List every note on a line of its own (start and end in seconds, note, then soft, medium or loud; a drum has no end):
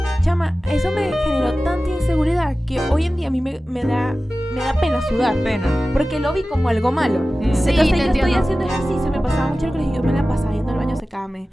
0.00 0.14 C2 medium
0.00 0.14 G#4 medium
0.00 0.14 D#5 medium
0.00 0.10 G5 medium
0.00 0.14 A#5 medium
0.04 0.14 G5 medium
0.18 0.61 F2 medium
0.64 1.06 F#2 medium
0.64 1.07 C5 medium
0.94 1.08 D#4 medium
0.94 1.08 G4 medium
0.94 1.08 G#4 medium
0.94 1.08 A#4 medium
1.09 1.96 C2 medium
1.09 1.53 D#5 loud
1.39 1.97 D#4 medium
1.39 1.97 G4 medium
1.39 1.98 G#4 medium
1.39 1.98 C5 medium
1.57 1.87 C#5 medium
1.87 2.32 C5 medium
2.00 2.87 A#1 medium
2.76 2.89 C#4 medium
2.76 2.89 F4 medium
2.76 2.86 F4 medium
2.76 2.90 G4 medium
2.76 2.90 A#4 medium
2.76 2.86 C#5 medium
2.76 2.86 D#5 medium
2.76 2.86 G5 loud
2.90 3.78 D#2 medium
3.82 4.69 G#1 medium
3.82 4.10 C4 medium
3.82 4.10 D#4 medium
3.82 4.10 G4 medium
3.82 4.10 A#4 medium
4.30 4.71 A#4 medium
4.58 4.68 G#4 medium
4.58 4.68 C5 medium
4.58 4.68 G5 medium
4.58 4.68 A#5 loud
4.73 5.30 D#2 medium
4.73 5.05 D#5 loud
5.08 5.51 C5 loud
5.18 5.46 C4 medium
5.18 5.46 D#4 medium
5.18 5.46 G4 medium
5.18 5.46 A#4 medium
5.34 5.48 G#2 medium
5.49 5.63 G2 medium
5.49 5.96 A#4 medium
5.64 6.36 C2 medium
5.64 5.91 C4 medium
5.64 5.92 D#4 soft
5.64 5.85 F#4 medium
5.64 5.92 F#4 soft
5.64 5.92 A#4 medium
5.64 5.84 C5 medium
5.64 5.84 D#5 medium
5.64 5.85 A#5 medium
5.95 6.10 C5 medium
6.12 6.41 A#4 medium
6.40 7.28 A4 medium
6.40 muted upright bass stroke soft
6.54 7.26 F2 medium
7.00 7.28 D#3 medium
7.00 7.28 F3 medium
7.00 7.28 A3 medium
7.00 7.27 C4 medium
7.00 7.28 C4 medium
7.00 7.27 D#4 medium
7.00 7.28 G4 medium
7.00 7.28 A4 medium
7.30 7.43 B1 medium
7.30 7.44 F3 medium
7.30 7.45 A3 medium
7.30 7.45 C4 medium
7.30 7.45 D#4 medium
7.44 8.01 A#1 medium
7.44 7.76 C3 medium
7.44 7.76 F3 medium
7.44 7.75 G#3 medium
7.44 7.73 A3 medium
7.44 7.73 B3 medium
7.44 7.75 C#4 medium
7.44 7.73 C#4 medium
7.44 7.73 D4 medium
7.44 7.73 F#4 medium
7.76 8.15 G#3 medium
7.76 8.20 G#3 medium
7.76 8.15 A#3 soft
7.76 8.15 C4 soft
7.76 8.20 C4 medium
7.76 8.21 C#4 medium
7.76 8.15 C#4 soft
7.76 8.21 D#4 medium
7.76 8.15 F4 medium
8.05 8.19 C2 medium
8.20 8.35 B1 medium
8.20 8.34 G#3 medium
8.20 8.67 G#3 medium
8.20 8.35 A#3 medium
8.20 8.67 C4 medium
8.20 8.35 C4 medium
8.20 8.66 C#4 medium
8.20 8.35 C#4 medium
8.20 8.67 F4 loud
8.20 8.35 F4 medium
8.36 9.23 F1 medium
8.66 9.12 F3 loud
8.66 9.12 C4 medium
8.66 9.12 C#4 medium
8.66 9.13 G4 loud
8.66 8.76 G#4 loud
8.66 8.77 C5 medium
8.66 8.77 C#5 medium
8.66 8.77 A#5 loud
9.13 9.19 G#3 medium
9.13 9.19 C4 medium
9.13 9.19 C#4 medium
9.13 9.19 F4 loud
9.27 9.99 C2 medium
9.27 9.56 E3 medium
9.27 9.56 G#3 medium
9.27 9.56 A#3 medium
9.27 9.56 D#4 loud
9.27 9.48 G#4 medium
9.27 9.48 C5 medium
9.27 9.48 E5 medium
9.27 9.48 A#5 loud
9.57 9.72 D#3 medium
9.57 9.72 G#3 medium
9.57 9.71 A#3 medium
9.57 9.72 E4 medium
9.73 10.02 E3 medium
9.73 10.03 G#3 medium
9.73 10.03 A#3 medium
9.73 10.03 C4 loud
10.03 10.16 A#1 medium
10.03 10.16 E3 medium
10.03 10.59 E3 medium
10.03 10.59 G#3 medium
10.03 10.16 A#3 medium
10.03 10.59 A#3 medium
10.03 10.16 C4 medium
10.03 10.59 D#4 medium
10.03 10.17 D#4 medium
10.03 10.17 G#4 medium
10.17 11.00 G#1 medium
10.64 10.94 E3 medium
10.64 10.93 G#3 medium
10.64 10.93 A#3 medium
10.64 10.94 C4 medium
10.94 11.00 E3 medium
10.94 11.00 G#3 medium
10.94 11.00 A#3 medium
10.94 11.00 D#4 medium